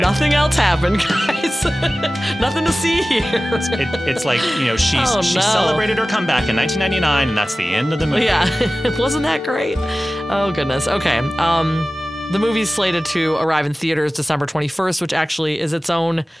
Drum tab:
RD |xxx-x-|x-x-x-|------|------|
SD |----o-|----o-|------|------|
BD |o-----|o-----|------|------|

RD |------|------|------|------|
SD |------|------|------|------|
BD |------|------|------|------|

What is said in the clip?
nothing else happened, guys. Nothing to see here. It, it's like you know she's Oh, she no. celebrated her comeback in 1999, and that's the end of the movie. Yeah, wasn't that great? Oh goodness. Okay. Um, the movie's slated to arrive in theaters December 21st, which actually is its own